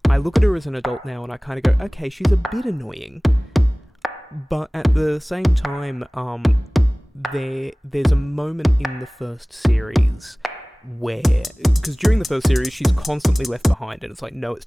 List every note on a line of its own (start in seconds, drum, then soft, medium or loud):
0.05 kick loud
0.36 kick loud
0.85 finger snap medium
1.65 kick loud
2.25 kick loud
2.45 finger snap medium
3.25 kick loud
3.56 kick medium
4.05 finger snap medium
4.85 kick loud
5.45 kick loud
5.65 finger snap medium
6.45 kick loud
6.76 kick medium
7.25 finger snap medium
8.05 kick loud
8.65 kick medium
8.85 finger snap medium
9.65 kick loud
9.96 kick medium
10.45 finger snap medium
11.25 kick medium
11.25 closed hi-hat medium
11.45 closed hi-hat medium
11.65 kick medium
11.65 closed hi-hat medium
11.76 closed hi-hat medium
11.85 closed hi-hat medium
12.05 kick medium
12.05 closed hi-hat medium
12.25 closed hi-hat medium
12.45 kick medium
12.45 closed hi-hat medium
12.56 closed hi-hat medium
12.65 closed hi-hat medium
12.85 kick medium
12.85 closed hi-hat medium
13.05 closed hi-hat medium
13.25 kick loud
13.25 closed hi-hat medium
13.36 closed hi-hat medium
13.45 closed hi-hat medium
13.65 kick medium
13.65 closed hi-hat medium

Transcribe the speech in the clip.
I look at her as an adult now and I kind of go, okay, she's a bit annoying. But at the same time, um, there there's a moment in the first series where because during the first series she's constantly left behind and it's like no it's